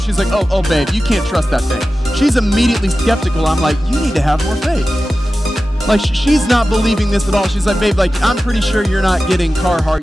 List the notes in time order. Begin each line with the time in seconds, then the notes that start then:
Already playing: A#3 D4 F4
0.18 G#1 F3 A#3 D4 A#4 F5 F6, open hi-hat
0.30 closed hi-hat
0.41 kick, closed hi-hat
0.65 A#1 F3 A#3 D4 A#4 G5 G6, clap, open hi-hat
0.76 closed hi-hat
0.88 kick, clap, closed hi-hat
1.00 F3 A#3 D4 A#4 F5 F6, closed hi-hat
1.11 A#1 F3 A#3 D4 A#4 D5 D6, open hi-hat
1.23 closed hi-hat
1.35 C3 G3 C4 D#4 G4 C5 D#5 D#6, kick, closed hi-hat
1.58 C2, open hi-hat
1.70 G3 C4 D#4 C5 D#5 D#6, closed hi-hat
1.82 kick, clap, closed hi-hat
2.05 A#1 G3 C4 D#4 C5 F5 F6, open hi-hat
2.17 closed hi-hat
2.29 kick, closed hi-hat
2.52 C2 G3 C4 D#4 C5 G5 G6, open hi-hat
2.64 closed hi-hat
2.75 kick, clap, closed hi-hat
2.87 G3 C4 D#4 C5 F5 F6, closed hi-hat
2.99 C2 G3 C4 D#4 C5 D#5 D#6, open hi-hat
3.11 closed hi-hat
3.22 G3 C4 D#4 C5 D#5 D#6, kick, closed hi-hat
3.46 C2, open hi-hat
3.57 G3 C4 D#4 C5 D#5 D#6, closed hi-hat
3.69 kick, clap, closed hi-hat
3.93 A#1 G3 C4 D#4 C5 F5 F6, open hi-hat
4.05 closed hi-hat
4.16 kick, closed hi-hat
4.40 C2 G3 C4 D#4 C5 G5 G6, clap, open hi-hat
4.51 closed hi-hat
4.63 kick, clap, closed hi-hat
4.75 G3 C4 D#4 C5 F5 F6, closed hi-hat
4.87 C2 G3 C4 D#4 C5 D#5 D#6, open hi-hat
4.98 closed hi-hat
5.10 G#3 C4 D#4 D#6, kick, closed hi-hat
5.33 G#1, open hi-hat
5.45 G#3 C4 D#4 C5 D#5 D#6, closed hi-hat
5.57 kick, clap, closed hi-hat
5.80 D#1 G#3 C4 D#4 C5 F5 F6, open hi-hat
5.92 closed hi-hat
6.04 kick, closed hi-hat
6.27 G#1 G#3 C4 D#4 C5 G#5 G#6, open hi-hat
6.39 closed hi-hat
6.51 kick, clap, closed hi-hat
6.62 G#3 C4 D#4 C5 F5 F6, closed hi-hat
6.74 G#1 G#3 C4 D#4 C5 D#5 D#6, open hi-hat
6.86 closed hi-hat
6.97 G#3 D4 D#6, kick, closed hi-hat
7.09 closed hi-hat
7.21 G#1, open hi-hat
7.33 G#3 C4 D#4 C5 D#5 D#6, closed hi-hat
7.44 kick, clap, closed hi-hat
7.56 closed hi-hat
7.68 D#1 G#3 C4 D#4 C5 F5 F6, open hi-hat
7.80 closed hi-hat
7.91 kick, closed hi-hat
8.03 closed hi-hat
8.15 G#1, clap, open hi-hat
8.26 G#3 C4 D#4 C5 F5 F6, closed hi-hat
8.38 kick, clap, closed hi-hat
8.50 G#3 C4 D#4 C5 G#5 G#6, closed hi-hat
8.62 G#1 G#3 C4 D#4 C5 F5 F6, open hi-hat
8.73 closed hi-hat
8.85 C3 G3 C4 D#4 G4 D#5 D#6, kick, closed hi-hat, ride
9.08 C2, open hi-hat
9.20 G3 C4 D#4 C5 D#5 D#6, closed hi-hat
9.32 kick, clap, closed hi-hat, ride
9.55 A#1 G3 C4 D#4 C5 F5 F6, open hi-hat
9.67 closed hi-hat
9.79 kick, closed hi-hat, ride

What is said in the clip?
She's like, oh, oh, babe, you can't trust that thing. She's immediately skeptical. I'm like, you need to have more faith. Like, she's not believing this at all. She's like, babe, like, I'm pretty sure you're not getting Carhartt.